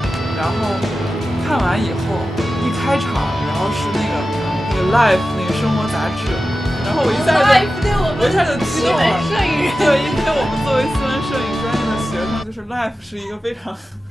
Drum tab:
HH |x-xxx-x-x-x-x-x-|x-x-x-x-x-xxx-x-|x-xxx-x-x-x-x-x-|x-x-x-x-x-xxx-x-|
SD |----o-------o---|----o-------o-o-|----o-------o---|----o-------o-o-|
BD |o-------o-------|o-------o-------|o-o-----o-------|o-------o-------|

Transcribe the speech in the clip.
然后看完以后，一开场，然后是那个 那个 Life 那个生活杂志，然后我一下 就我我一下就激动了摄影人对，因为我们作为新闻摄影专业的学生，就是 Life 是一个非常